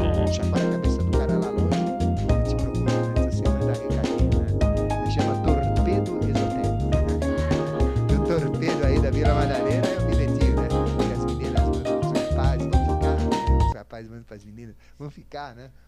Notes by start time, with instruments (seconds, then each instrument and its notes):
Already playing: fingered electric bass F2, tine electric piano C4 D#4, grand piano D#5
0.00 tine electric piano G#3 F4 G4
0.13 muted clean electric guitar stroke, closed hi-hat
0.27 clean electric guitar D#4, closed hi-hat
0.42 fingered electric bass F2, snare, closed hi-hat
0.54 fingered electric bass F3, tine electric piano G#3 C4 D#4 F4 A#4, grand piano C5, snare
0.71 closed hi-hat
0.84 clean electric guitar C4, kick, closed hi-hat
0.99 fingered electric bass F2, closed hi-hat
1.12 tine electric piano G#3 C4 D#4 F4 G4, clean electric guitar G#3, grand piano A#4, kick, closed hi-hat
1.28 fingered electric bass F3, closed hi-hat
1.42 grand piano G#4, muted clean electric guitar stroke, closed hi-hat
1.57 fingered electric bass F2, clean electric guitar A#3, closed hi-hat
1.70 fingered electric bass F3, tine electric piano G3 C4 D#4 F4 G4, grand piano F5, muted clean electric guitar stroke, snare
1.78 tine electric piano G#3
1.86 clean electric guitar C4, closed hi-hat
2.00 fingered electric bass F2, clean electric guitar A#3, closed hi-hat
2.16 fingered electric bass G#1, snare, closed hi-hat
2.29 fingered electric bass A#1, clean electric guitar A#3, tine electric piano C4 C#4 D#4 F4 G#4, grand piano D#5, kick, closed hi-hat
2.45 muted clean electric guitar stroke, closed hi-hat
2.59 clean electric guitar C#4, closed hi-hat
2.74 fingered electric bass A#1, closed hi-hat
2.86 fingered electric bass A#2, tine electric piano C4 C#4 D#4 F4 G#4, grand piano C5, snare
3.03 closed hi-hat
3.16 clean electric guitar C4, grand piano D#5, kick, closed hi-hat
3.32 fingered electric bass G#2, closed hi-hat
3.44 clean electric guitar G#3, tine electric piano A#3 C#4 D#4 F4 G#4, grand piano C#5, kick, closed hi-hat
3.60 fingered electric bass A#2, closed hi-hat
3.74 muted clean electric guitar stroke, closed hi-hat
3.89 fingered electric bass C#2, clean electric guitar A#3, snare, closed hi-hat
4.03 tine electric piano C4 C#4 D#4 F4 G#4, muted clean electric guitar stroke, snare
4.11 tine electric piano A#4
4.18 fingered electric bass A#1, clean electric guitar C4, kick, closed hi-hat
4.32 fingered electric bass F1, clean electric guitar A#3, kick, closed hi-hat
4.47 fingered electric bass G1, closed hi-hat
4.61 fingered electric bass G#1, clean electric guitar G#3, tine electric piano A#3 C4 D#4 F4 G#4, grand piano D#5, kick, closed hi-hat
4.77 muted clean electric guitar stroke, closed hi-hat
4.90 clean electric guitar D#4, grand piano G#5, closed hi-hat
5.06 fingered electric bass G#1, closed hi-hat
5.18 fingered electric bass G#2, tine electric piano A#3 C4 D#4 F4 G4, grand piano G5, snare
5.27 tine electric piano G#4
5.34 closed hi-hat
5.48 clean electric guitar C4, grand piano F5, kick, closed hi-hat
5.63 fingered electric bass G#1, closed hi-hat
5.76 clean electric guitar G#3, tine electric piano A#3 C4 D#4 F4 G#4, kick, closed hi-hat
5.92 fingered electric bass G#2, closed hi-hat
6.06 muted clean electric guitar stroke, closed hi-hat
6.21 fingered electric bass G#1, clean electric guitar A#3, closed hi-hat
6.35 fingered electric bass G#2, tine electric piano A#3 C4 D#4 F4 G#4, grand piano F5, muted clean electric guitar stroke, snare
6.50 clean electric guitar C4, closed hi-hat
6.63 fingered electric bass G#1, clean electric guitar A#3, closed hi-hat
6.79 fingered electric bass C#2, closed hi-hat
6.92 fingered electric bass D#2, tine electric piano A#3 C#4 D#4 F4 G4, clean electric guitar D#4, grand piano D#5, kick, closed hi-hat
7.01 tine electric piano G#4
7.09 muted clean electric guitar stroke, closed hi-hat
7.22 clean electric guitar C#4, grand piano C#5, closed hi-hat
7.37 fingered electric bass D#2, snare, closed hi-hat
7.51 fingered electric bass D#3, tine electric piano A#3 C#4 D#4 F4 G4, snare
7.59 tine electric piano G#4
7.67 closed hi-hat
7.79 clean electric guitar C4, grand piano G#4, kick, closed hi-hat
7.95 fingered electric bass A#2, closed hi-hat
8.09 fingered electric bass D#3, clean electric guitar G#3, tine electric piano A#3 C#4 D#4 F4 G#4, kick, closed hi-hat
8.25 closed hi-hat
8.37 fingered electric bass D#3, muted clean electric guitar stroke, closed hi-hat
8.53 fingered electric bass C3, clean electric guitar A#3, closed hi-hat
8.67 tine electric piano A#3 C#4 D#4 F4 G#4, muted clean electric guitar stroke, snare
8.82 fingered electric bass F1, clean electric guitar C4, kick, closed hi-hat
8.96 fingered electric bass G1, clean electric guitar A#3, kick, closed hi-hat
9.11 fingered electric bass G#1, snare, closed hi-hat
9.25 fingered electric bass A#1, clean electric guitar A#3, tine electric piano C4 C#4 D#4 F4 G#4, grand piano F5, kick, crash, tambourine
9.41 closed hi-hat, tambourine
9.54 tine electric piano A#3 C#4 D#4 F4 G#4, grand piano D#5, muted clean electric guitar stroke, closed hi-hat, tambourine
9.69 fingered electric bass A#2, clean electric guitar C4, snare, closed hi-hat
9.83 clean electric guitar D#4, grand piano C#5, snare, tambourine
9.98 fingered electric bass A#1, closed hi-hat
10.12 fingered electric bass A#2, muted clean electric guitar stroke, kick, closed hi-hat, tambourine
10.28 clean electric guitar C#4, closed hi-hat
10.41 fingered electric bass C2, clean electric guitar C4, grand piano A#4, kick, closed hi-hat, tambourine
10.57 tine electric piano C4 C#4 D#4 F4 G#4, closed hi-hat
10.69 fingered electric bass C#2, tine electric piano C4 C#4 D#4 F4 G#4, muted clean electric guitar stroke, closed hi-hat, tambourine
10.86 clean electric guitar A#3, snare, closed hi-hat, tambourine
10.98 fingered electric bass A#1, clean electric guitar G#3, tine electric piano A#3 C4 D4 F4 G#4, snare, tambourine
11.15 closed hi-hat
11.28 fingered electric bass D2, muted clean electric guitar stroke, closed hi-hat, tambourine
11.44 clean electric guitar A#3, snare, closed hi-hat, tambourine
11.55 fingered electric bass D#2, tine electric piano A#3 C#4 D#4 F4 G4, clean electric guitar D#4, grand piano F5, kick, closed hi-hat, tambourine
11.73 closed hi-hat, tambourine
11.85 tine electric piano A#3 C#4 D#4 F4 G4, grand piano D#5, muted clean electric guitar stroke, closed hi-hat, tambourine
12.02 fingered electric bass D#3, clean electric guitar F4, closed hi-hat
12.15 clean electric guitar D#4, grand piano D#5, snare, tambourine
12.30 fingered electric bass D#2, closed hi-hat
12.44 fingered electric bass D#3, muted clean electric guitar stroke, kick, closed hi-hat, tambourine
12.59 clean electric guitar C#4, closed hi-hat
12.73 fingered electric bass D#2, clean electric guitar C4, grand piano G5, kick, closed hi-hat, tambourine
12.88 tine electric piano A#3 C#4 D#4 F4 G4, closed hi-hat
13.01 fingered electric bass D#2, tine electric piano A#3 C#4 D#4 F4 A#4, muted clean electric guitar stroke, closed hi-hat, tambourine
13.18 clean electric guitar A#3, snare, closed hi-hat
13.31 clean electric guitar G3, grand piano A#5, snare, tambourine
13.47 fingered electric bass C2, kick, closed hi-hat
13.60 fingered electric bass G#1, grand piano A#5, muted clean electric guitar stroke, kick, closed hi-hat, tambourine